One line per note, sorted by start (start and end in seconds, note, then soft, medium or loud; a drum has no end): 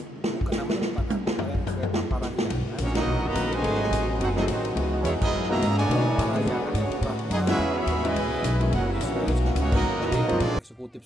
0.24 snare loud
0.41 kick medium
0.52 snare loud
0.52 hi-hat pedal medium
0.70 snare loud
0.82 snare loud
0.98 kick medium
1.10 hi-hat pedal medium
1.10 high tom loud
1.27 snare loud
1.39 floor tom loud
1.55 kick medium
1.67 floor tom loud
1.67 hi-hat pedal medium
1.83 floor tom loud
1.94 snare loud
2.11 kick medium
2.22 snare medium
2.22 hi-hat pedal medium
2.38 snare loud
2.49 2.66 B1 loud
2.49 3.62 D#3 medium
2.49 3.62 A#3 medium
2.49 3.62 B3 medium
2.49 3.62 F#4 medium
2.49 ride medium
2.78 3.06 A#1 loud
2.78 2.96 A#3 medium
2.78 2.96 C#4 medium
2.78 2.96 C#5 loud
2.78 hi-hat pedal medium
2.78 ride medium
2.82 2.96 D#4 medium
2.82 2.96 F#4 medium
2.95 3.22 F#3 medium
2.95 3.22 A#3 medium
2.95 3.23 B3 medium
2.95 3.22 D#4 loud
2.95 3.23 F#4 medium
2.95 3.23 A#4 medium
2.95 3.23 D#5 loud
2.95 snare loud
2.95 ride medium
3.07 3.17 B1 medium
3.17 3.25 A#1 medium
3.25 3.34 F#1 medium
3.25 3.52 D#3 loud
3.25 3.53 F#3 loud
3.25 3.53 A#3 medium
3.25 3.52 F#4 loud
3.25 3.53 B4 loud
3.25 3.52 D#5 loud
3.25 3.53 A#5 loud
3.35 3.62 A#1 loud
3.35 3.50 F#3 medium
3.35 3.50 B3 medium
3.35 3.50 C#4 medium
3.35 3.50 D#4 medium
3.35 3.50 A#4 medium
3.35 hi-hat pedal medium
3.35 ride medium
3.52 4.09 C3 medium
3.52 4.09 D#3 medium
3.52 4.08 G#3 medium
3.52 4.09 F#4 medium
3.52 4.09 C5 loud
3.52 4.09 D#5 loud
3.52 4.09 G#5 loud
3.52 ride medium
3.62 3.90 G#1 medium
3.62 4.75 C3 medium
3.62 4.04 F#3 medium
3.62 4.76 F#3 medium
3.62 4.04 A3 medium
3.62 4.04 C4 medium
3.62 4.05 D#4 medium
3.62 5.88 F#4 medium
3.62 4.05 G#4 medium
3.62 4.76 G#4 medium
3.62 ride medium
3.74 snare soft
3.83 snare soft
3.91 4.18 A1 loud
3.91 hi-hat pedal medium
3.91 ride medium
4.19 4.47 F#1 medium
4.19 4.27 C4 medium
4.19 4.27 D#4 loud
4.19 4.29 D#4 medium
4.19 4.27 F#4 medium
4.19 4.29 A4 medium
4.19 4.29 C5 medium
4.19 4.29 F#5 medium
4.19 ride medium
4.35 4.41 F#3 medium
4.35 4.47 F#3 medium
4.35 4.47 A3 medium
4.35 4.41 C4 medium
4.35 4.47 C4 medium
4.35 4.43 C4 medium
4.35 4.41 D#4 medium
4.35 4.47 D#4 medium
4.35 4.43 F#4 medium
4.35 4.47 G#4 medium
4.35 4.43 A4 medium
4.35 4.43 D#5 medium
4.35 snare medium
4.48 4.75 A1 loud
4.48 4.69 D#3 medium
4.48 4.69 F#3 medium
4.48 4.70 A3 medium
4.48 4.69 C4 medium
4.48 4.70 D#4 medium
4.48 4.70 F#4 medium
4.48 4.70 C5 medium
4.48 hi-hat pedal medium
4.48 ride medium
4.65 ride medium
4.75 5.03 C#2 medium
4.75 5.17 E3 medium
4.75 5.89 E3 medium
4.75 5.17 G#3 medium
4.75 5.17 B3 medium
4.75 5.89 B3 medium
4.75 5.18 D#4 medium
4.75 5.89 D#4 medium
4.75 5.18 F#4 medium
4.75 ride medium
5.02 5.20 E2 loud
5.02 5.10 E3 medium
5.02 5.11 G#3 medium
5.02 5.13 B3 medium
5.02 5.10 C#4 medium
5.02 5.12 E4 medium
5.02 5.12 G#4 medium
5.02 5.12 C#5 medium
5.02 hi-hat pedal medium
5.02 ride medium
5.19 5.46 G#3 medium
5.19 5.46 B3 loud
5.19 5.48 B3 medium
5.19 5.47 D#4 medium
5.19 5.48 E4 medium
5.19 5.48 G#4 medium
5.19 5.47 D#5 loud
5.19 muted upright bass stroke soft
5.19 kick loud
5.19 crash medium
5.33 5.60 F#2 medium
5.43 snare soft
5.48 5.75 B2 loud
5.48 5.75 E3 loud
5.48 5.59 E3 medium
5.48 5.60 G#3 medium
5.48 5.75 A#3 medium
5.48 5.60 B3 medium
5.48 5.60 D#4 medium
5.48 5.60 F#4 medium
5.48 5.76 G#4 loud
5.48 5.76 D#5 loud
5.48 5.76 E5 loud
5.48 5.76 A#5 loud
5.53 snare soft
5.62 5.88 G#2 loud
5.62 hi-hat pedal medium
5.62 ride medium
5.77 6.30 A2 medium
5.77 6.30 D3 medium
5.77 6.30 G#3 medium
5.77 6.30 F#4 loud
5.77 6.30 C#5 loud
5.77 6.30 D5 loud
5.77 6.30 G#5 loud
5.77 ride medium
5.89 6.16 B2 loud
5.89 6.04 D3 medium
5.89 6.44 D3 medium
5.89 6.45 F#3 medium
5.89 6.04 A3 medium
5.89 6.04 B3 medium
5.89 6.45 B3 medium
5.89 6.04 C#4 medium
5.89 6.45 D4 medium
5.89 6.05 F#4 medium
5.89 ride medium
6.18 6.44 A2 loud
6.18 hi-hat pedal medium
6.18 ride medium
6.34 6.44 D3 medium
6.34 6.44 G#3 medium
6.34 6.45 B3 medium
6.34 6.44 C#4 medium
6.34 6.45 G#4 medium
6.34 ride medium
6.44 6.61 E2 medium
6.44 7.01 D3 medium
6.44 8.12 G#3 medium
6.44 6.61 B3 loud
6.44 7.01 C#4 medium
6.44 6.61 D4 medium
6.44 8.13 F#4 medium
6.44 6.61 F#4 medium
6.44 ride medium
6.48 6.63 D4 medium
6.48 6.62 G#4 medium
6.48 6.62 B4 medium
6.48 6.63 F#5 medium
6.62 6.73 G#3 medium
6.62 6.74 B3 medium
6.62 6.75 B3 medium
6.62 6.74 D4 medium
6.62 6.74 F#4 medium
6.62 6.74 G#4 medium
6.62 6.75 D5 medium
6.62 muted upright bass stroke soft
6.74 6.89 G#2 loud
6.74 6.96 D3 medium
6.74 6.96 G#3 medium
6.74 6.98 B3 medium
6.74 6.96 C#4 medium
6.74 6.98 F#4 medium
6.74 6.98 G#4 medium
6.74 6.98 C#5 medium
6.74 hi-hat pedal medium
6.74 ride medium
6.90 muted upright bass stroke soft
6.90 ride medium
7.01 7.29 A2 loud
7.01 9.26 C#3 medium
7.01 8.69 B3 medium
7.01 ride medium
7.19 ride soft
7.30 7.57 F#2 loud
7.30 7.39 B3 medium
7.30 7.38 D#4 medium
7.30 7.39 E4 medium
7.30 7.39 G#4 medium
7.30 7.39 D#5 loud
7.30 hi-hat pedal medium
7.30 ride medium
7.46 7.57 E3 medium
7.46 7.57 G#3 medium
7.46 7.73 G#3 medium
7.46 7.57 B3 medium
7.46 7.57 C#4 medium
7.46 7.74 C#4 medium
7.46 7.74 C#4 loud
7.46 7.74 E4 loud
7.46 7.58 F#4 medium
7.46 7.75 G#4 loud
7.46 7.74 B4 medium
7.46 7.75 E5 loud
7.46 snare medium
7.46 ride medium
7.58 7.85 E2 medium
7.74 8.02 E3 loud
7.74 8.02 G#3 loud
7.74 8.03 B3 loud
7.74 8.04 G#4 loud
7.74 8.04 C#5 loud
7.74 8.05 E5 loud
7.74 8.05 B5 loud
7.86 8.14 D#2 loud
7.86 hi-hat pedal medium
7.86 ride medium
8.03 8.60 B2 medium
8.03 8.14 E3 medium
8.03 8.60 E3 medium
8.03 8.60 G#3 medium
8.03 8.14 G#3 medium
8.03 8.14 B3 medium
8.03 8.14 C#4 medium
8.03 8.14 E4 medium
8.03 8.61 E4 loud
8.03 8.61 B4 loud
8.03 8.61 D#5 loud
8.03 8.61 G#5 loud
8.03 ride medium
8.15 8.42 C#2 medium
8.15 8.71 E3 medium
8.15 8.71 E4 medium
8.15 ride medium
8.43 8.70 B1 loud
8.43 hi-hat pedal medium
8.43 ride medium
8.60 8.70 F#3 medium
8.60 8.70 G#3 medium
8.60 8.70 A#3 medium
8.60 8.70 C#4 medium
8.60 8.70 E4 medium
8.60 ride medium
8.71 8.98 F#1 medium
8.71 9.28 F#3 medium
8.71 10.59 A#3 medium
8.71 8.88 A#3 medium
8.71 8.88 C#4 medium
8.71 9.28 E4 medium
8.71 8.88 E4 medium
8.71 8.88 F#4 loud
8.71 8.88 A#4 medium
8.71 8.88 C#5 medium
8.71 8.88 F#5 loud
8.71 ride medium
8.90 9.01 A#3 medium
8.90 9.01 C#4 medium
8.90 9.02 C#4 medium
8.90 9.01 E4 medium
8.90 9.02 F#4 medium
8.90 9.02 A#4 medium
8.90 9.02 E5 medium
9.00 9.26 A#1 loud
9.00 9.23 E3 medium
9.00 9.24 A#3 medium
9.00 9.24 C#4 medium
9.00 9.24 E4 medium
9.00 hi-hat pedal medium
9.00 ride medium
9.04 9.24 F#4 medium
9.04 9.24 C#5 medium
9.16 9.26 F#3 medium
9.16 9.26 A#3 medium
9.16 9.26 B3 medium
9.16 9.26 C#4 medium
9.16 9.26 D#4 medium
9.27 9.55 B1 medium
9.27 10.39 D#3 medium
9.27 10.39 B3 medium
9.27 10.39 F#4 medium
9.27 ride medium
9.45 snare medium
9.55 9.82 C#2 loud
9.55 9.72 C#4 medium
9.55 hi-hat pedal medium
9.55 ride medium
9.60 9.74 A#3 medium
9.60 9.74 D#4 medium
9.60 9.73 F#4 medium
9.60 9.74 C#5 loud
9.71 9.82 F#3 medium
9.71 10.00 F#3 medium
9.71 9.83 A#3 medium
9.71 10.00 A#3 medium
9.71 9.83 B3 medium
9.71 10.00 B3 medium
9.71 9.83 C#4 medium
9.71 9.83 D#4 medium
9.71 10.00 D#4 medium
9.71 9.99 F#4 loud
9.71 10.00 A#4 medium
9.71 10.00 D#5 loud
9.71 kick loud
9.71 crash medium
9.83 10.11 D#2 medium
10.01 10.13 D#3 medium
10.01 10.12 F#3 medium
10.01 10.11 A#3 medium
10.01 10.12 F#4 medium
10.01 10.13 B4 medium
10.01 10.12 D#5 medium
10.01 10.14 A#5 loud
10.01 snare medium
10.11 10.21 B2 loud
10.11 10.41 F#3 medium
10.11 10.41 A#3 medium
10.11 10.41 B3 medium
10.11 10.41 D#4 medium
10.11 10.41 F#4 medium
10.11 10.41 A#4 medium
10.11 10.41 D#5 loud
10.11 hi-hat pedal medium
10.11 ride medium
10.21 10.30 A#2 medium
10.28 10.39 F#2 medium
10.28 10.39 F3 medium
10.28 10.39 G#3 medium
10.28 10.39 A#3 medium
10.28 10.39 C4 medium
10.28 10.39 F4 medium
10.28 ride medium
10.40 10.59 A#2 medium
10.40 10.59 C3 medium
10.40 10.59 F3 medium
10.40 10.59 G#3 medium
10.40 10.59 C4 medium
10.40 10.59 D4 medium
10.40 10.59 F4 medium
10.40 10.59 G#4 medium
10.40 10.59 D5 loud
10.40 snare soft
10.40 ride medium